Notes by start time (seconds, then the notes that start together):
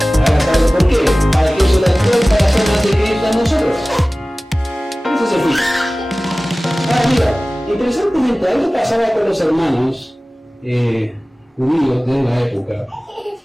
Already playing: C4 D#4 G#4 C5
0.00 C5, open hi-hat, shaker
0.14 G#1, shaker
0.27 C2 D#5, kick, clap, closed hi-hat, shaker
0.40 C4 D#4 G#4 C5, clap, shaker
0.54 F#1 C5, open hi-hat, shaker
0.67 shaker
0.80 G#1, kick, closed hi-hat, shaker
0.94 shaker
1.07 G#1 C4 D#4 G#4 A#4 C5, open hi-hat, shaker
1.20 shaker
1.33 kick, clap, closed hi-hat, shaker
1.46 shaker
1.60 C2 G#4, open hi-hat, shaker
1.74 shaker
1.86 G#2 C4 D#4 G#4 C5, kick, snare, closed hi-hat, shaker
1.95 snare
2.00 G#2, shaker
2.04 snare
2.13 A#4, snare, open hi-hat, shaker
2.22 snare
2.26 G#1, shaker
2.31 snare
2.40 C2, kick, snare, closed hi-hat, shaker
2.48 C4, snare
2.53 D#4 G#4 C5, shaker
2.57 snare
2.66 C2 C5, snare, open hi-hat, shaker
2.75 snare
2.79 shaker
2.84 snare
2.92 C#4 F4 G#4, kick
3.06 closed hi-hat
3.33 closed hi-hat
3.45 C#4 F4 G#4, finger snap, kick
3.59 closed hi-hat
3.86 closed hi-hat
3.99 kick
4.12 closed hi-hat
4.38 closed hi-hat
4.52 C#4 F4 G#4, finger snap, kick
4.65 closed hi-hat
4.92 closed hi-hat
5.05 C4 F4 A#4
5.58 C4 F4 A#4, finger snap
6.11 snare
6.18 snare
6.24 snare
6.31 snare
6.38 snare
6.44 snare
6.51 snare
6.57 snare
6.64 C4 F4 A#4, snare
6.71 snare
6.77 snare
6.84 snare
6.91 snare
6.97 snare
7.04 snare
7.11 snare
7.16 C#4 F4 G#4, kick, floor tom, open hi-hat